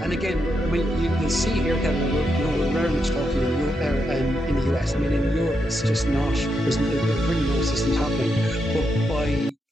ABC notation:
X:1
M:4/4
L:1/16
Q:1/4=101
K:Edor
V:1 name="String machine"
[G,B,EFB]16- | [G,B,EFB]16 | [E,A,CAc]16- | [E,A,CAc]16 |]
V:2 name="Analog synth bass" clef=bass
E,,, E,,, E,,, E,,, E,,, E,,, E,,, E,, E,,, E,,, E,,, E,,, E,,, E,,, E,,, E,, | E,,, E,,, E,,, E,,, E,,, E,,, E,,, E,, E,,, E,,, E,,, E,,, E,,, E,,, E,,, E,, | A,,, A,,, A,,, A,,, A,,, A,,, A,,, A,, A,,, A,,, A,,, A,,, A,,, A,,, A,,, A,, | A,,, A,,, A,,, A,,, A,,, A,,, A,,, A,, A,, A,,, E,, A,,, A,, A,,, A,,, A,, |]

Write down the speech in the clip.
and again, I mean, you, you see here, Kevin, we're you know we're very much talking in Europe uh, and in the US. I mean, in Europe, it's just not there's there's really no systems happening. But by